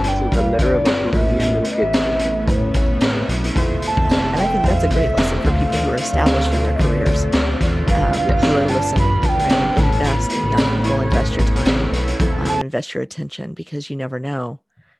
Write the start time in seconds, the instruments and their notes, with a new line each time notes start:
Already playing: analog synth bass G1, ambient pad D3 G3 B3 F4, synth keys G3 D4 F4 B4
0.01 clean electric guitar G3 D4 F4 B4, synth keys G3 D4, closed hi-hat, tambourine
0.06 synth keys F4 D5, ocarina G5
0.31 analog synth bass G2, synth keys G3 D4 F4 B4, kick, closed hi-hat, tambourine
0.36 ocarina F5
0.57 analog synth bass D2, clean electric guitar G3 D4 F4, kick, closed hi-hat, tambourine
0.61 clean electric guitar B4, ocarina D5
0.85 analog synth bass G1, clean electric guitar G3 D4 F4 B4, snare, closed hi-hat, tambourine
1.11 analog synth bass A1, ambient pad C#3 A3 B3 E5, synth keys A3 C#4 E4 B4, clean electric guitar A3 C#4 E4 B4, kick, open hi-hat, tambourine
1.16 ocarina E5
1.39 analog synth bass A1, closed hi-hat, tambourine
1.64 closed hi-hat, tambourine
1.70 ocarina E5
1.81 analog synth bass A1, clean electric guitar C#4 E4 B4
1.93 snare, closed hi-hat, tambourine
2.19 synth keys A3 C#4 E4 B4, clean electric guitar A3 C#4 E4, closed hi-hat, tambourine
2.24 clean electric guitar B4
2.45 analog synth bass A2, synth keys A3 C#4 E4 B4, kick, closed hi-hat, tambourine
2.49 ocarina C#5
2.74 analog synth bass A1, clean electric guitar A3 C#4 E4 B4, kick, closed hi-hat, tambourine
3.00 analog synth bass A1, clean electric guitar A3 C#4 E4 B4, snare, closed hi-hat, tambourine
3.29 analog synth bass B1, closed hi-hat, tambourine
3.42 clean electric guitar E4 B4, closed hi-hat
3.46 clean electric guitar C#4
3.55 analog synth bass F1, ambient pad C3 F3 A3, clean electric guitar F3 A3 C4 F4 A4 E5, synth keys A3 E4 F4 C5, kick, closed hi-hat
3.82 closed hi-hat, tambourine
3.87 ocarina A5
3.97 analog synth bass F1, clean electric guitar C4 F4 A4 E5, kick
4.09 snare, closed hi-hat, tambourine
4.35 synth keys A3 E4 F4 C5, clean electric guitar C4 F4 A4, ocarina G5, closed hi-hat, tambourine
4.39 clean electric guitar E5
4.63 analog synth bass F2, synth keys A3 E4 F4 C5, kick, closed hi-hat, tambourine
4.67 ocarina F5
4.90 analog synth bass C2, clean electric guitar C4 F4 A4, ocarina E5, kick, closed hi-hat, tambourine
4.94 clean electric guitar E5
5.16 analog synth bass F1, clean electric guitar C4 F4 A4, snare, closed hi-hat, tambourine
5.21 clean electric guitar E5
5.43 analog synth bass D2, clean electric guitar D3 A3 C4 F4 A4 D5, ambient pad D3 C4 F4, synth keys A3 D4 F4 C5, kick, snare, closed hi-hat, tambourine
5.47 ocarina F5 G5
5.59 closed hi-hat
5.71 analog synth bass D2, closed hi-hat, tambourine
5.97 ocarina F5, closed hi-hat, tambourine
6.13 analog synth bass D2, clean electric guitar C4 F4 A4 D5
6.26 snare, closed hi-hat, tambourine
6.52 synth keys A3 D4 F4 C5, clean electric guitar C4 F4 A4, closed hi-hat, tambourine
6.57 clean electric guitar D5
6.76 analog synth bass D3, synth keys A3 D4, ocarina E5, kick
6.80 synth keys F4 C5, ocarina D5, closed hi-hat, tambourine
7.06 analog synth bass D2, clean electric guitar C4 F4 A4, kick, closed hi-hat, tambourine
7.10 clean electric guitar D5
7.32 analog synth bass D2, clean electric guitar C4 F4 A4, snare, closed hi-hat, tambourine
7.38 clean electric guitar D5
7.61 analog synth bass E2, kick, snare, closed hi-hat, tambourine
7.76 clean electric guitar C4 F4 A4 D5
7.86 analog synth bass G1, synth keys G3 D4 F4 B4, clean electric guitar G3 D4 F4 B4, ambient pad G3 B3, kick, closed hi-hat
7.90 clean electric guitar D5, ocarina F5
8.13 ocarina F5, closed hi-hat, tambourine
8.29 analog synth bass G1, clean electric guitar B4 D5, kick
8.33 clean electric guitar F4
8.42 snare, closed hi-hat, tambourine
8.68 synth keys G3 D4 F4 B4, clean electric guitar D4 F4 B4, ocarina A5, closed hi-hat, tambourine
8.72 clean electric guitar D5
8.95 analog synth bass G2, synth keys G3 D4 F4 B4, ocarina B5, kick, closed hi-hat, tambourine
9.22 analog synth bass D2, clean electric guitar D4 F4 B4 D5, ocarina A5, kick, closed hi-hat, tambourine
9.29 ocarina G5
9.39 closed hi-hat
9.48 analog synth bass G1, clean electric guitar D4 F4 B4, snare, closed hi-hat, tambourine
9.52 clean electric guitar D5
9.75 analog synth bass A1, ambient pad C#3 A3 E4, clean electric guitar A3 B3 E4 A4 C#5, synth keys A3 C#4 E4 B4, kick, snare, closed hi-hat, tambourine
9.80 ocarina A5 B5
9.92 closed hi-hat
10.03 analog synth bass A1, ocarina C6, closed hi-hat, tambourine
10.11 ocarina B5
10.30 closed hi-hat, tambourine
10.44 analog synth bass A1, clean electric guitar A4 C#5
10.48 clean electric guitar E4
10.57 snare, closed hi-hat, tambourine
10.83 synth keys A3 C#4 E4 C#5, clean electric guitar B3 E4 A4, closed hi-hat, tambourine
10.87 clean electric guitar C#5
11.11 analog synth bass A2, synth keys A3 C#4 E4 B4, kick, closed hi-hat, tambourine
11.37 analog synth bass A1, clean electric guitar B3 E4 A4, kick, closed hi-hat, tambourine
11.42 clean electric guitar C#5
11.56 closed hi-hat
11.63 analog synth bass A1, clean electric guitar B3 E4 A4, snare, closed hi-hat, tambourine
11.68 clean electric guitar C#5
11.92 analog synth bass B1, closed hi-hat, tambourine
12.05 clean electric guitar A4 C#5, closed hi-hat
12.10 clean electric guitar E4
12.19 analog synth bass F2, clean electric guitar F3 C4 E4 A4, synth keys F3 C4 E4 A4, kick, closed hi-hat, tambourine
12.45 ocarina A5, closed hi-hat, tambourine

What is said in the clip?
to the letter of a Peruvian little kid. Yeah, and I think that's a great lesson for people who are established in their careers. Um, yes. who are listening, right? Invest in young people, invest your time, um, invest your attention because you never know